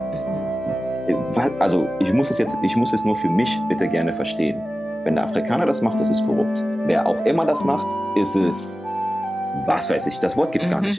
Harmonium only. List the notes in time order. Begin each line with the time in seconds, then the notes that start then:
Already playing: E3 C4 G4
2.44 E3 D4 A4
5.07 G3 C4
7.59 F3 B3 G4
10.03 C3 E3 G4